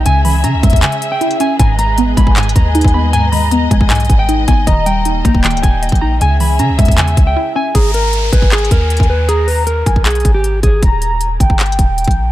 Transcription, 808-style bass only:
\new Staff \with { instrumentName = "808-style bass" } { \clef bass \time 4/4 \key gis \minor \tempo 4 = 156 cis,4 cis16 cis,16 e,16 e,16 r2 | gis,,4. gis,,4 dis,8. dis,8.~ | dis,4. b,,4 gis,,4 gis,,8 | dis,,4. g,,16 dis,,8 cis,,16 dis,,8. ais,,8. |
cis,4 cis16 cis,16 e,16 e,8. cis,8 r4 | gis,,4. gis,,4 dis,8. dis,8.~ | dis,4. b,,4 gis,,4 gis,,8 | dis,,4. g,,4 dis,,8. ais,,8. | }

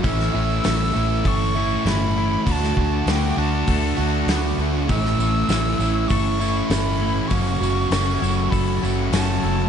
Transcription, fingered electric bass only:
\new Staff \with { instrumentName = "Fingered electric bass" } { \clef bass \time 4/4 \key a \mixolydian \tempo 4 = 99 a,,8 a,,8 a,,8 a,,8 g,,4 g,,4 | d,8 d,8 d,8 d,8 d,8 d,8 d,8 d,8 | a,,8 a,,8 a,,8 a,,8 g,,4 g,,4 | fis,,8 fis,,8 fis,,8 fis,,8 fis,,8 fis,,8 fis,,8 fis,,8 | }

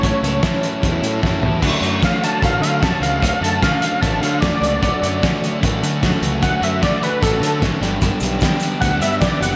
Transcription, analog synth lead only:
\new Staff \with { instrumentName = "Analog synth lead" } { \time 4/4 \key d \major \tempo 4 = 150 cis''2. r4 | r4 f''8 a''8 f''8 f''8 a''8 f''8 | f''8 a''8 f''8 f''8 a''8 f''8 d''4~ | d''2 r2 |
fis''8 e''8 d''8 b'8 a'8 a'8 r4 | r2 fis''8 e''8 d''8 fis''8 | }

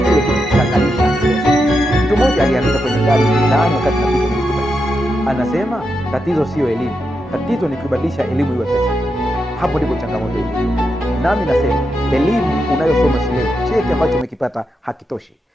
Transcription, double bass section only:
\new Staff \with { instrumentName = "Double bass section" } { \clef bass \time 3/4 \key fis \minor \tempo 4 = 128 cis,8 cis,8 cis,8 cis,8 d,8 d,8 | b,,8 b,,8 b,,8 b,,8 b,,8 b,,8 | a,,2 b,,4 | cis,2~ cis,8 r8 |
fis,,4 fis,,4 fis,,4 | eis,,4 eis,,4 fis,,4 | b,,4 b,,4 b,,4 | ais,,4 ais,,4 b,,4 |
cis,4 cis,4 d,4 | b,,4 b,,4 b,,4 | }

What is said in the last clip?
kile kitu kikazalisha pesa. Mtu mmoja aliandika kwenye gari mitaani wakati napita nilikuta hili. Anasema tatizo sio elimu. Tatizo ni kuibadilisha elimu iwe pesa. Hapo ndipo changamoto ilipo. Nami nasema elimu unayosoma shuleni cheti ambacho umekipata hakitoshi.